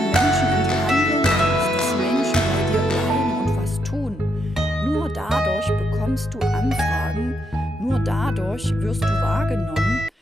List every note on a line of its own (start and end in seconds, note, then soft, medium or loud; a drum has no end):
0.00 3.42 E3 medium
0.00 3.43 A3 medium
0.00 0.14 C#4 medium
0.00 1.21 C#4 medium
0.00 0.14 E4 medium
0.00 0.50 F#4 medium
0.00 3.43 F#4 medium
0.00 0.14 A4 medium
0.00 1.26 A4 loud
0.00 0.15 F#5 loud
0.14 1.07 F#1 loud
0.14 0.50 F#3 medium
0.14 0.51 C#4 medium
0.14 0.52 E4 medium
0.14 0.52 A4 medium
0.14 1.25 E5 medium
0.14 0.88 F#5 loud
0.14 clap loud
0.51 0.70 F#3 medium
0.51 0.70 C#4 medium
0.51 0.70 E4 medium
0.51 1.25 F#4 medium
0.51 0.69 A4 medium
0.70 1.06 C#4 soft
0.70 1.05 E4 medium
0.70 1.05 A4 medium
0.70 clap medium
0.87 1.25 E5 medium
0.87 1.24 F#5 medium
1.06 1.24 C#4 soft
1.06 1.24 E4 soft
1.06 1.24 A4 medium
1.24 1.56 F#1 loud
1.24 1.60 F#3 medium
1.24 1.60 B3 medium
1.24 3.44 B3 medium
1.24 1.61 E4 medium
1.24 1.62 A4 medium
1.24 1.98 B4 loud
1.24 2.72 B4 medium
1.24 1.32 E5 medium
1.24 clap loud
1.31 1.38 D#5 medium
1.39 3.05 E5 medium
1.44 clap soft
1.61 1.80 F#3 medium
1.61 1.80 B3 medium
1.61 1.81 E4 medium
1.61 1.80 A4 medium
1.61 clap soft
1.80 2.18 B3 soft
1.80 2.17 E4 medium
1.80 2.16 A4 medium
1.80 clap medium
1.98 3.46 F#4 medium
1.98 2.37 G#4 medium
2.17 2.36 B3 soft
2.17 2.36 E4 medium
2.17 2.36 A4 medium
2.17 clap soft
2.35 3.29 F#1 loud
2.35 2.71 F#3 loud
2.35 2.72 B3 loud
2.35 2.72 E4 medium
2.35 3.02 A4 medium
2.35 2.73 A4 loud
2.35 3.47 E5 medium
2.35 clap medium
2.54 clap soft
2.72 2.91 F#3 medium
2.72 2.91 B3 medium
2.72 2.91 E4 medium
2.72 3.47 A4 medium
2.72 2.90 A4 medium
2.91 3.29 B3 soft
2.91 3.28 E4 medium
2.91 3.27 A4 medium
2.91 clap medium
3.01 3.11 C#5 medium
3.09 3.46 B4 medium
3.09 3.46 A5 medium
3.28 3.48 B3 soft
3.28 3.47 E4 medium
3.28 3.47 A4 medium
3.45 4.08 G#1 medium
3.45 4.19 G#4 medium
3.83 5.31 C5 medium
4.19 4.51 G#1 medium
4.19 4.93 G#4 medium
4.56 5.20 D#2 medium
4.56 5.30 D#5 medium
4.56 6.05 D#5 medium
4.94 5.68 G#4 medium
5.30 5.46 D#2 medium
5.30 6.01 D#5 medium
5.30 6.80 G#5 medium
5.67 6.30 G#1 medium
5.67 6.40 G#4 medium
6.06 7.54 C5 medium
6.41 6.74 G#1 medium
6.41 7.15 G#4 medium
6.41 6.70 F#5 medium
6.71 6.79 F#5 medium
6.78 7.42 D#2 medium
6.78 7.91 D#5 medium
6.78 7.59 G#5 medium
7.16 7.91 G#4 medium
7.53 7.69 D#2 medium
7.53 7.91 G#5 medium
7.90 8.53 G#1 medium
7.90 8.64 E4 medium
8.27 9.76 B4 medium
8.64 8.96 G#1 medium
8.64 9.39 E4 medium
9.01 9.65 G#1 medium
9.01 10.09 C#5 medium
9.01 9.75 E5 medium
9.40 10.09 E4 medium
9.76 9.92 G#1 medium
9.76 10.09 E5 medium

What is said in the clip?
Menschen in die Handlung bringst, dass Menschen bei dir bleiben und was tun. Nur dadurch bekommst du Anfragen, nur dadurch wirst du wahrgenommen,